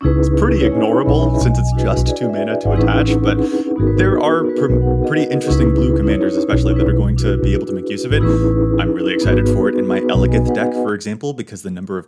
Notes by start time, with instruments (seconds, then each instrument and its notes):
0.01 fingered electric bass C#2, vibraphone C#4 D#4 E4 G#4
0.05 vibraphone B4
0.56 vibraphone C#4 D#4 E4 G#4
0.61 vibraphone C#5
0.72 vibraphone D#5 G#5
1.06 fingered electric bass B1, vibraphone E5 B5
1.28 vibraphone D#5 G#5
1.41 fingered electric bass B1
1.72 vibraphone D4 E4 F#4 G#4
1.77 vibraphone B4
1.97 fingered electric bass B1
2.09 vibraphone G#4 D5
2.29 vibraphone B4 E5
2.42 vibraphone G#4 D5
2.64 fingered electric bass G#1, vibraphone B4 F#5
2.73 vibraphone C4 D#4 E4 G#4
2.77 fingered electric bass A1, vibraphone C#4 B4
3.76 fingered electric bass G#1, vibraphone B3 D#4 F#4 G#4
3.81 vibraphone A#4
3.87 vibraphone B4
4.44 vibraphone B3 D#4 F#4 G#4
4.49 vibraphone B4
4.70 fingered electric bass B1
4.81 vibraphone B4 F#5
5.04 vibraphone G#4 D#5
5.14 vibraphone F#4 B4
5.36 vibraphone D#4 G#4
5.48 fingered electric bass C#2, vibraphone C#4 D#4 E4 G#4
5.52 vibraphone B4
6.03 vibraphone C#4 D#4 E4 G#4
6.08 vibraphone C#5
6.52 fingered electric bass B1
6.71 vibraphone C#4 D#4 E4 G#4
6.76 vibraphone B4
6.86 fingered electric bass B1
7.17 vibraphone D4 E4 F#4 G#4
7.22 vibraphone B4
7.43 fingered electric bass B1
8.11 fingered electric bass G#1
8.18 vibraphone B3 D#4 E4 G#4
8.23 fingered electric bass A1, vibraphone C#4 B4
9.22 fingered electric bass G#1, vibraphone B3 D#4 F#4 G#4
9.27 vibraphone B4
9.90 vibraphone B3 D#4 F#4 G#4
9.95 vibraphone B4
10.15 fingered electric bass B1
10.28 vibraphone D#5 G#5
10.48 vibraphone B4 F#5
10.61 vibraphone G#4 D#5
10.82 vibraphone F#4 B4